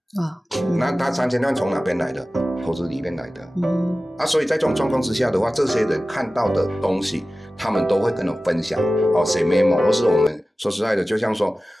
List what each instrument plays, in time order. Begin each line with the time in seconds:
0.54 felt piano A1 A2 G4 A4 C5
1.56 felt piano G4 A4 D5
2.34 felt piano C2 C3 E4 C5 D5
3.62 felt piano E4 C5 D5
4.65 felt piano D#2 D#3 F4 G4 D#5
5.68 felt piano F4 G4 D#5
6.45 felt piano G1 G2 G4 B4 D5
7.74 felt piano G4 B4 E5
8.76 felt piano A1 A2 G4 A4 C5, soft synth lead A4
9.02 felt piano G4 A4 C5
9.27 felt piano G4 A4 C5
9.52 felt piano G4 A4 C5, soft synth lead C5
9.78 felt piano G4 A4 B4, soft synth lead C5
10.03 felt piano G4 A4 C5
10.08 soft synth lead A4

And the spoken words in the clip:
啊，那他三千万从哪边来的？投资里面来的。嗯，啊，所以在这种状况之下的话，这些人看到的东西，他们都会跟我分享。哦，写 memo，或是我们说实在的，就像说，